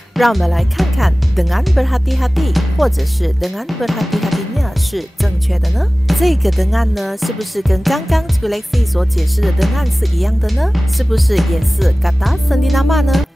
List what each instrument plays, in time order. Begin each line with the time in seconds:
0.16 snare
0.35 analog synth bass D2, closed hi-hat
0.59 kick
0.78 analog synth bass C2, snare, closed hi-hat, shaker
1.03 kick
1.22 kick, closed hi-hat
1.47 closed hi-hat
1.66 analog synth bass C2, kick, closed hi-hat
2.11 closed hi-hat
2.36 snare
2.55 snare, closed hi-hat, shaker
2.80 closed hi-hat
2.99 closed hi-hat
3.44 closed hi-hat
3.69 snare
3.88 snare, closed hi-hat
4.00 snare, closed hi-hat
4.12 snare, closed hi-hat
4.22 snare, closed hi-hat
4.31 snare, closed hi-hat, shaker
4.56 kick
4.76 kick, closed hi-hat
5.01 closed hi-hat
5.20 analog synth bass C2, kick, closed hi-hat
5.65 closed hi-hat
6.09 snare, closed hi-hat, shaker
6.52 closed hi-hat
6.97 closed hi-hat
7.22 snare
7.41 closed hi-hat
7.66 kick
7.85 snare, closed hi-hat, shaker
8.10 kick
8.29 kick, closed hi-hat
8.54 closed hi-hat
8.73 analog synth bass C2, kick, closed hi-hat
9.18 closed hi-hat
9.43 snare
9.61 snare, closed hi-hat, shaker
9.86 closed hi-hat
10.05 closed hi-hat
10.49 analog synth bass C2, closed hi-hat
10.75 snare
10.93 closed hi-hat
11.18 kick
11.37 snare, closed hi-hat, shaker
11.62 analog synth bass C2, kick
11.81 kick, closed hi-hat
12.06 closed hi-hat
12.26 analog synth bass C2, string machine D4, kick, closed hi-hat
12.70 closed hi-hat
13.14 snare, closed hi-hat, shaker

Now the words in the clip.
让我们来看看 dengan berhati-hati 或者是 dengan berhati-hatinya 是正确的呢？这个登岸呢，是不是跟刚刚 Galaxy 所解释的登岸是一样的呢？是不是也是 Gata Sendinama 呢？